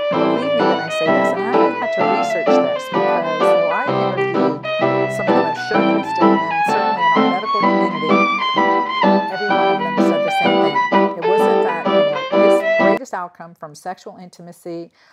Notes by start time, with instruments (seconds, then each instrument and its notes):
Already playing: erhu D5
0.11 upright bass A1, steel-string acoustic guitar E3 G3 C4 E4 A4, erhu C5
0.42 erhu D5
0.59 steel-string acoustic guitar E3 G3 C4 E4 A4, erhu F#5
0.89 erhu D#5
1.05 upright bass E1, steel-string acoustic guitar E3 G3 C4 E4 A4, erhu E5
1.37 erhu G4
1.52 steel-string acoustic guitar E3 G3 C4 E4 A4, erhu B4
1.82 erhu E5
1.98 upright bass D2, steel-string acoustic guitar D3 F3 C4 D4 A4, erhu F5
2.30 erhu E5
2.46 steel-string acoustic guitar D3 F3 C4 D4 A4, erhu D5
2.76 erhu C5
2.92 upright bass G1, steel-string acoustic guitar D3 F3 B3 D4 G4, erhu B4
3.24 erhu C5
3.40 steel-string acoustic guitar D3 F3 B3 D4 G4, erhu D5
3.71 erhu B4
3.86 upright bass C2, steel-string acoustic guitar C3 G3 B3 E4 G4, erhu C5
4.17 erhu G4
4.34 steel-string acoustic guitar C3 G3 B3 E4 G4
4.64 erhu D#5
4.79 upright bass C2, steel-string acoustic guitar C3 G3 B3 E4 G4, erhu E5
5.26 upright bass B1, steel-string acoustic guitar C3 G3 B3 E4 G4, erhu A5
5.57 erhu F#5
5.73 upright bass A1, steel-string acoustic guitar E3 G3 C4 E4 A4, erhu G5
6.05 erhu A5
6.20 steel-string acoustic guitar E3 G3 C4 E4 A4, erhu B5
6.51 erhu G#5
6.66 upright bass D2, steel-string acoustic guitar D3 A3 C4 F#4 A4, erhu A5
6.98 erhu B5
7.15 steel-string acoustic guitar D3 A3 C4 F#4 A4, erhu C6
7.45 erhu C#6
7.60 upright bass G1, steel-string acoustic guitar G3 B3 E4 G4, erhu B5
7.92 erhu C6
8.09 steel-string acoustic guitar G3 B3 E4 G4, erhu D6
8.40 erhu C6
8.54 upright bass D2, steel-string acoustic guitar G3 B3 E4 G4, erhu B5
8.88 erhu C6
9.03 steel-string acoustic guitar G3 B3 E4 G4, erhu A5
9.33 erhu F#5
9.49 upright bass G1, steel-string acoustic guitar G3 B3 E4 G4, erhu G5
9.80 erhu B4
9.97 steel-string acoustic guitar G3 B3 E4 G4, erhu D5
10.28 erhu G5
10.43 upright bass D2, steel-string acoustic guitar G3 B3 E4 G4, erhu F#5
10.75 erhu B5
10.92 steel-string acoustic guitar G3 B3 E4 G4, erhu B4
11.22 erhu A4
11.37 upright bass G1, steel-string acoustic guitar G3 B3 E4 G4
11.69 erhu B4
11.85 steel-string acoustic guitar G3 B3 E4 G4, erhu D5
12.15 erhu C5
12.31 upright bass G1, steel-string acoustic guitar G3 B3 E4 G4, erhu D5
12.62 erhu E5
12.79 upright bass A1, steel-string acoustic guitar G3 B3 E4 G4